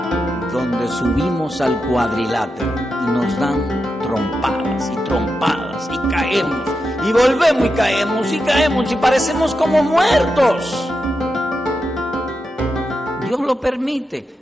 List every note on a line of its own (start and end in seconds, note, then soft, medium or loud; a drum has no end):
0.00 0.17 G3 medium
0.00 1.64 D4 medium
0.00 0.96 E4 medium
0.00 1.15 G4 medium
0.00 0.48 A4 medium
0.00 0.21 C5 medium
0.11 2.45 F3 medium
0.11 djembe slap medium
0.11 djembe bass medium
0.27 1.46 C5 medium
0.27 djembe tone medium
0.42 1.72 A#4 medium
0.58 1.04 D5 medium
0.58 djembe slap medium
0.73 1.20 C4 medium
0.90 1.98 F4 medium
0.90 djembe tone medium
1.05 1.52 D5 medium
1.05 djembe bass medium
1.20 2.13 C4 medium
1.20 djembe slap soft
1.52 2.63 D5 medium
1.52 djembe tone medium
1.66 2.98 A4 medium
1.66 djembe slap medium
1.83 2.29 G4 medium
1.83 djembe bass medium
1.98 2.91 F4 medium
2.14 3.37 C4 medium
2.14 djembe slap medium
2.29 2.76 G4 medium
2.60 4.94 C3 medium
2.60 djembe slap medium
2.60 djembe bass medium
2.77 4.18 G4 medium
2.77 djembe slap soft
2.77 djembe tone medium
2.91 4.22 F4 medium
3.07 3.53 A4 medium
3.07 djembe slap medium
3.22 3.69 G3 medium
3.37 3.83 C4 medium
3.37 djembe slap soft
3.37 djembe tone medium
3.53 4.00 A4 medium
3.53 djembe slap soft
3.53 djembe bass medium
3.70 4.64 G3 medium
3.70 djembe slap medium
3.84 4.48 C4 medium
3.84 djembe slap soft
4.00 4.96 A4 medium
4.00 djembe tone medium
4.16 5.17 E4 medium
4.16 djembe slap medium
4.33 4.80 D4 medium
4.33 djembe bass medium
4.48 5.73 C4 medium
4.65 5.16 G3 medium
4.65 djembe slap medium
4.65 djembe tone medium
4.80 6.48 D4 medium
4.97 5.48 A4 medium
5.10 7.45 F3 medium
5.10 djembe slap medium
5.10 djembe bass medium
5.26 6.46 C5 medium
5.26 djembe tone medium
5.42 6.73 A#4 medium
5.58 djembe slap medium
5.73 6.21 C4 medium
5.89 6.35 F4 medium
5.89 djembe tone medium
6.04 6.51 D5 medium
6.04 djembe bass medium
6.20 7.15 C4 medium
6.20 djembe slap medium
6.35 6.98 F4 medium
6.51 7.46 D5 medium
6.51 djembe tone medium
6.67 7.98 A4 medium
6.67 djembe slap medium
6.84 7.29 G4 medium
6.84 djembe bass medium
6.98 7.91 F4 medium
7.15 8.40 C4 medium
7.15 djembe slap medium
7.15 djembe tone medium
7.30 7.77 G4 medium
7.46 8.57 D5 medium
7.46 djembe slap soft
7.61 9.95 C3 medium
7.61 djembe slap medium
7.61 djembe bass medium
7.77 9.19 G4 medium
7.77 djembe tone medium
7.92 9.23 F4 medium
8.09 8.54 A4 medium
8.23 8.69 G3 medium
8.40 8.85 C4 medium
8.40 djembe tone medium
8.54 9.02 A4 medium
8.54 djembe bass medium
8.70 9.64 G3 medium
8.70 djembe slap medium
8.86 9.48 C4 medium
9.02 9.96 A4 medium
9.02 djembe tone soft
9.17 10.16 E4 medium
9.17 djembe slap medium
9.34 9.79 D4 medium
9.34 djembe bass medium
9.48 10.72 C4 medium
9.65 10.15 G3 medium
9.65 djembe slap medium
9.65 djembe tone medium
9.79 11.47 D4 medium
9.96 10.48 A4 medium
9.96 djembe slap soft
10.10 12.44 F3 medium
10.10 djembe slap medium
10.10 djembe bass medium
10.27 11.46 C5 medium
10.27 djembe tone medium
10.42 11.71 A#4 medium
10.58 11.03 D5 medium
10.58 djembe slap medium
10.72 11.20 C4 medium
10.89 11.34 F4 medium
10.89 djembe tone medium
11.03 11.51 D5 medium
11.03 djembe bass medium
11.20 12.13 C4 medium
11.20 djembe slap medium
11.35 11.96 F4 medium
11.52 12.44 D5 medium
11.52 djembe tone medium
11.65 12.97 A4 medium
11.65 djembe slap medium
11.82 12.27 G4 medium
11.82 djembe bass medium
11.96 12.90 F4 medium
12.13 13.32 C4 medium
12.13 djembe slap medium
12.13 djembe tone medium
12.28 12.75 G4 medium
12.44 13.32 D5 medium
12.44 djembe slap soft
12.58 13.32 C3 medium
12.58 djembe slap medium
12.58 djembe bass medium
12.75 13.32 G4 medium
12.75 djembe tone medium
12.90 13.32 F4 medium
13.06 13.32 A4 medium
13.06 djembe slap medium
13.22 13.32 G3 medium